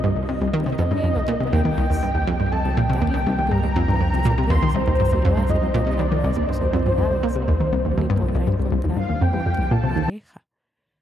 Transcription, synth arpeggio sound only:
0.04 0.10 G2 loud
0.16 0.22 C2 medium
0.29 0.35 C3 medium
0.41 0.47 C2 loud
0.54 0.59 D#3 loud
0.66 0.72 C3 medium
0.78 0.84 F2 medium
0.91 0.94 G2 medium
1.03 1.09 F2 medium
1.16 1.24 C2 medium
1.28 1.32 A#2 loud
1.40 1.49 C3 medium
1.53 1.59 D#2 loud
1.65 1.71 D#3 medium
1.77 1.83 C2 loud
1.90 1.96 D#2 medium
2.03 2.11 G2 medium
2.15 2.21 D#2 medium
2.27 2.33 F2 loud
2.40 2.43 G2 medium
2.52 2.58 F2 medium
2.65 2.73 C2 medium
2.77 2.80 A#2 medium
2.89 2.98 C3 medium
3.02 3.07 D#2 loud
3.14 3.20 D#3 medium
3.26 3.32 C2 loud
3.39 3.45 D#2 medium
3.51 3.60 G2 medium
3.63 3.69 D#2 medium
3.76 3.82 F2 loud
3.88 3.92 G2 medium
4.01 4.06 F2 medium
4.13 4.22 C2 medium
4.25 4.29 A#2 loud
4.38 4.47 C3 medium
4.50 4.56 D#2 loud
4.63 4.68 D#3 medium
4.75 4.81 C2 medium
4.87 4.93 D#2 medium
5.00 5.09 G2 medium
5.12 5.18 D#2 medium
5.25 5.31 F2 loud
5.37 5.41 G2 medium
5.50 5.55 F2 medium
5.62 5.71 C2 medium
5.74 5.78 A#2 loud
5.87 5.96 C3 medium
5.99 6.05 D#2 loud
6.12 6.17 D#3 medium
6.24 6.30 C2 loud
6.36 6.42 D#2 medium
6.49 6.58 G2 medium
6.61 6.67 D#2 medium
6.73 6.79 F2 loud
6.86 6.89 G2 medium
6.98 7.04 F2 medium
7.11 7.20 C2 medium
7.23 7.27 A#2 loud
7.36 7.44 C3 medium
7.48 7.54 D#2 loud
7.60 7.66 D#3 medium
7.73 7.78 C2 loud
7.85 7.91 D#2 medium
7.98 8.01 D#2 loud
8.10 8.19 G2 loud
8.22 8.28 C2 medium
8.35 8.40 C2 loud
8.47 8.56 G2 medium
8.60 8.68 C2 medium
8.72 8.78 C2 loud
8.84 8.90 D#2 medium
8.97 9.05 G2 medium
9.09 9.15 D#2 medium
9.21 9.27 F2 loud
9.34 9.37 G2 medium
9.46 9.52 F2 medium
9.59 9.67 C2 medium
9.71 9.75 A#2 medium
9.83 9.92 C3 medium
9.96 10.02 D#2 loud

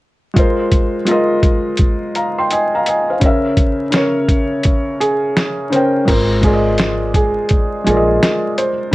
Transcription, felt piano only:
0.34 0.94 G#3 medium
0.34 0.95 F4 medium
0.34 0.96 A#4 medium
0.39 0.97 C5 medium
1.05 2.14 G#3 medium
1.05 2.15 F4 medium
1.05 2.15 A#4 medium
1.11 2.17 D#5 medium
2.16 2.37 F5 soft
2.16 2.37 A#5 medium
2.38 2.51 G5 medium
2.38 2.50 C6 medium
2.51 2.74 D#5 medium
2.51 2.73 G#5 medium
2.75 2.87 F5 soft
2.75 2.86 A#5 medium
2.87 3.09 D#5 medium
2.87 3.09 G#5 medium
3.10 3.44 C5 soft
3.10 3.43 F5 medium
3.20 3.80 C#3 medium
3.20 3.81 C#4 medium
3.20 3.82 A#4 medium
3.26 3.83 E5 medium
3.91 4.99 C#3 medium
3.91 5.00 C#4 medium
3.91 5.01 A#4 medium
3.96 5.02 C#5 medium
5.70 6.00 C#3 medium
5.70 6.01 C#4 medium
5.70 6.02 A#4 medium
5.76 6.03 G5 medium
6.05 6.36 G#3 medium
6.05 6.37 F4 medium
6.05 6.38 A#4 medium
6.11 6.39 C5 medium
6.41 7.50 G#3 medium
6.41 7.51 F4 medium
6.45 7.52 A#4 medium
6.45 6.54 D5 medium
6.54 7.56 D#5 medium
7.84 8.68 G#3 medium
7.84 8.69 F4 medium
7.89 8.70 A#4 medium
7.89 7.97 D5 medium
7.97 8.75 D#5 medium

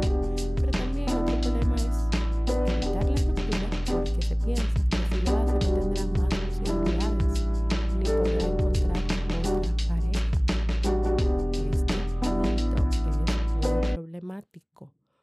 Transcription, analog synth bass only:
0.03 1.29 E1 loud
1.28 2.79 A1 medium
2.83 4.08 E1 loud
4.06 5.26 A1 medium
5.26 5.58 B1 loud
5.61 6.87 E1 medium
6.85 8.37 A1 medium
8.40 9.64 E1 loud
9.63 11.16 A1 medium
11.19 12.45 E1 loud
12.43 13.95 A1 medium

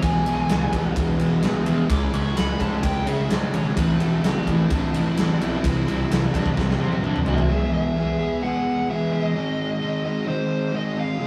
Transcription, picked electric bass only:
0.02 0.18 E1 medium
0.26 0.42 B1 medium
0.49 0.65 C#2 medium
0.73 0.89 E1 medium
0.97 1.12 E1 medium
1.20 1.35 E1 medium
1.43 1.59 E1 medium
1.66 1.82 E2 medium
1.89 2.05 C#2 medium
2.13 2.29 C#2 medium
2.37 2.52 C#2 medium
2.60 2.75 G#2 medium
2.84 2.99 C#2 medium
3.06 3.22 C#3 medium
3.29 3.45 G#2 medium
3.53 3.69 G#1 medium
3.77 3.93 A1 medium
4.00 4.16 E1 medium
4.24 4.39 F#1 medium
4.47 4.63 A1 medium
4.71 4.86 A1 medium
4.94 5.10 A1 loud
5.17 5.33 A1 medium
5.41 5.56 B1 medium
5.64 5.79 C2 medium
5.87 6.02 C2 medium
6.10 6.26 C2 loud
6.34 6.50 G2 medium
6.57 6.73 C2 medium
6.80 6.95 C3 medium
7.03 7.18 G2 loud
7.26 7.42 D2 medium

